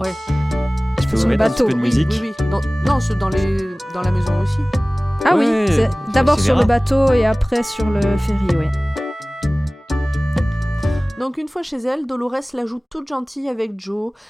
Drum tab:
CC |x---------------|----------------|----------------|
HH |xxxxxxxxxxxxxxxx|xxxxxxxxxxxxxxxx|xxxxxxxxxxxxxxxx|
SD |----r-r-----r---|----r-------r---|----r-r-----r---|
BD |----o-------o-o-|----o-------o-o-|----o-------o-o-|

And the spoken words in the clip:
Ouais. Je peux vous le mettre un petit bateau. peu de Oui, musique Oui, oui. Dans... Non, c'est dans, les... dans la maison aussi. Ah Ouais, oui, d'abord sur le bateau et après sur le ferry, oui. Donc une fois chez elle, Dolores la joue toute gentille avec Joe.